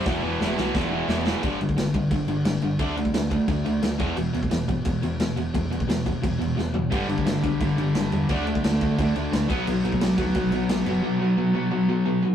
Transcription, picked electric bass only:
X:1
M:4/4
L:1/8
Q:1/4=175
K:Em
V:1 name="Picked electric bass" clef=bass
E,,, E,,, E,,, B,,, E,,,2 E,,,2 | G,,, G,,, G,,, B,,, G,,, G,,, G,,, G,,, | D,,2 D,,2 D,, D,, D,, E,,, | E,,, E,,, E,,, G,,, E,,, E,,, E,,, E,,, |
E,,,2 E,,,2 E,,, E,,, E,,, E,,, | G,,, G,,, G,,, B,,, G,,, G,,, G,,, E,, | D,,2 D,,2 D,, D,, D,, B,,, | B,,, B,,, B,,, D,, B,,, B,,, B,,, F,,, |
z8 |]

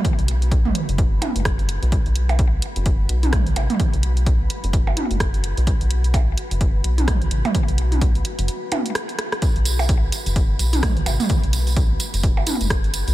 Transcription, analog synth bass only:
X:1
M:4/4
L:1/16
Q:"Swing 16ths" 1/4=128
K:Clyd
V:1 name="Analog synth bass" clef=bass
z B,,,4- B,,, z F,,,3 z F,,,4 B,,,- | B,,, B,,,4- B,,, z F,,,3 B,,,4 A,,, z | z B,,,4- B,,, z F,,,3 z F,,,4 B,,,- | B,,, B,,,4- B,,, z F,,,3 B,,,4 A,,, z |
z B,,,4- B,,, z F,,, z8 | z B,,,4- B,,, z F,,,3 B,,,4 A,,, z | z B,,,4- B,,, z F,,,3 z F,,,4 B,,, |]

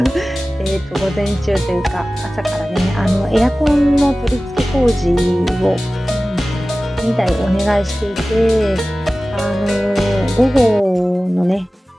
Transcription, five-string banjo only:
X:1
M:6/8
L:1/8
Q:3/8=67
K:C#dor
V:1 name="Five-string banjo"
E2 z G2 A | F2 z G2 A | F2 z G2 A | F2 z G2 A |
E2 z G2 A | F2 z G2 A |]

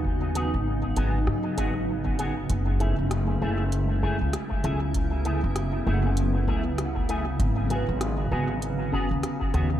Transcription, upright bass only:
X:1
M:4/4
L:1/16
Q:"Swing 16ths" 1/4=98
K:F#dor
V:1 name="Upright bass" clef=bass
D,,3 G,,,3 G,,,2 G,, z G,,,6 | F,,,3 F,,,3 F,,,4- F,,, C,, z2 C,,2- | C,,3 F,,,3 F,,,4 C,,6 | G,,,3 G,,,3 G,,,4- G,,, D,, z2 D,,2 |]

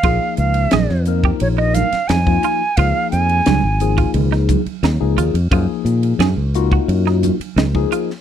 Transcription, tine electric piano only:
X:1
M:4/4
L:1/16
Q:1/4=88
K:Dblyd
V:1 name="Tine electric piano"
[F,B,EA]4 z2 [F,B,EB]4- [F,B,EB] z2 [F,B,EF]2 z | [F,B,EA]4 z2 [F,B,EA]4- [F,B,EA] z2 [F,B,EA]2 z | [F,B,EA]4 z2 [B,EF_G]4- [B,EFG] z2 [F,B,EA]2 z |]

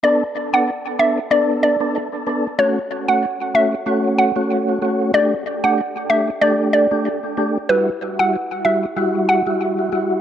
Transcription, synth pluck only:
X:1
M:4/4
L:1/16
Q:"Swing 16ths" 1/4=94
K:Bm
V:1 name="Synth pluck"
d z2 f z2 e z d z d z4 z | c z2 f z2 e z3 f z4 z | d z2 f z2 e z d z d z4 z | B z2 f z2 e z3 f z4 z |]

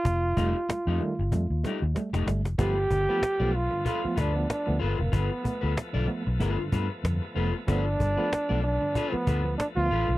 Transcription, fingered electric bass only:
X:1
M:4/4
L:1/16
Q:"Swing 16ths" 1/4=94
K:Gmix
V:1 name="Fingered electric bass" clef=bass
F,,,2 F,,, z2 F,, z G,,, F,, _E,, z E,, z F,,, G,,, F,,, | G,,,2 G,,, z2 B,,,2 z3 D,,2 z D,, G,,, F,,, | G,,, z2 D,, z B,,, z B,,, G,,, z G,, z F,, z F,,, z | G,,,2 G,,, z2 B,,,2 z3 D,,2 z D,, A,,, B,,, |]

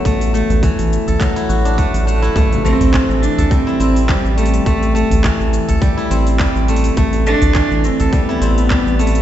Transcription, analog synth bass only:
X:1
M:4/4
L:1/16
Q:"Swing 16ths" 1/4=104
K:Ador
V:1 name="Analog synth bass" clef=bass
A,,,3 A,,, z A,,, z A,,, z2 A,,,3 A,,,3 | A,,,3 A,,, z A,,, z A,,, z2 A,,,3 A,,,3 | A,,,3 A,,, z A,,, z A,,, z2 A,,,3 A,,,3 | A,,,3 A,,, z A,,, z A,,, z2 A,,,3 A,,,3 |]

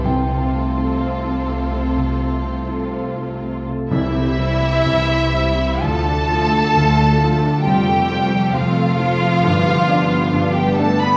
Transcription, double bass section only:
X:1
M:4/4
L:1/8
Q:1/4=64
K:C
V:1 name="Double bass section" clef=bass
C,,8 | C,,2 C,,2 D,,2 D,,2 | F,,2 F,,2 G,,2 G,,2 |]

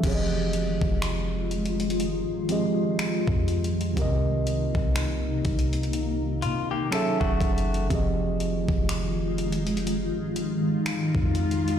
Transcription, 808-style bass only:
X:1
M:4/4
L:1/16
Q:"Swing 16ths" 1/4=61
K:Fm
V:1 name="808-style bass" clef=bass
F,,,3 F,,,6 z4 F,,3 | C,,3 C,,3 C,,4 C,2 z _G,,, G,,,2 | F,,,3 F,,,6 z4 F,,3 |]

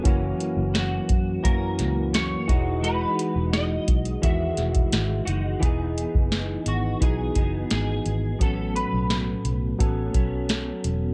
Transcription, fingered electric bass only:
X:1
M:4/4
L:1/16
Q:1/4=86
K:E
V:1 name="Fingered electric bass" clef=bass
F,,,2 z F,,,3 F,,2 F,,2 C,,4 E,,,2- | E,,,2 z E,,,3 B,,,2 E,,2 E,,,2 G,,,2 F,,,2 | E,,,3 F,,,3 G,,,2 B,,,2 F,,,2 G,,,2 G,,,2 | A,,,3 B,,,3 B,,,2 A,,,2 B,,,4 E,,,2 |]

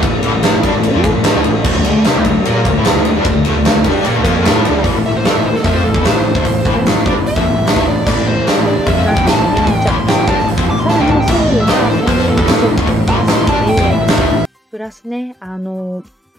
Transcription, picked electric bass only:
X:1
M:4/4
L:1/16
Q:1/4=149
K:Am
V:1 name="Picked electric bass" clef=bass
A,,,2 A,,, A,,, A,,, A,,, G,, A,,,2 F,, A,,, A,,, A,,, D,, A,,,2 | D,, D,, D,, D,, C, D,, D,, z _B,,2 D,, A,, D,, D,, D,, G,, | D,,2 D,, D,, D,, D,, G,,2 _B,, D,, F,,2 A,,2 D,,2 | A,,, A,,, A,,, A,,, G,, A,,, A,,, z F,,2 A,,, E,, A,,, A,,, A,,, D,, |
A,,,2 A,,, A,,, A,,, A,,, G,, A,,,2 F,, A,,, A,,, A,,, D,, A,,,2 | A,,, A,,, A,,, A,,, G,, A,,, A,,, z F,,2 A,,, E,, A,,, A,,, A,,, D,, | A,,,2 A,,, A,,, A,,, A,,, G,, A,,,2 F,, A,,, A,,, A,,, D,, A,,,2 | A,,, A,,, A,,, A,,, G,, A,,, A,,, z F,,2 A,,, E,, A,,, A,,, A,,, D,, |
A,,,2 A,,, A,,, A,,, A,,, G,, A,,,2 F,, A,,, A,,, A,,, D,, A,,,2 |]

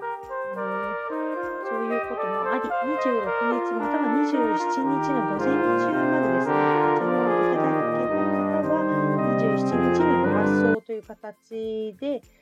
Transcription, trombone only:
X:1
M:4/4
L:1/8
Q:1/4=112
K:Eb
V:1 name="Trombone" clef=bass
z8 | z8 | z2 E,2 A,, B,, C,2 | D,2 F,2 E, B,, G,,2 |
[K:Cm] G,4 F,2 D,2 |]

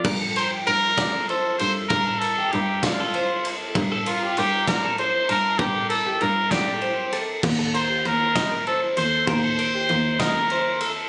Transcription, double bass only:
X:1
M:6/8
L:1/8
Q:3/8=65
K:Gm
V:1 name="Double bass" clef=bass
G,,2 G,,3 G,, | G,,2 G,,4 | G,,2 G,,3 G,, | G,,2 G,,4 |
E,,2 E,,3 E,, | E,,2 E,,4 |]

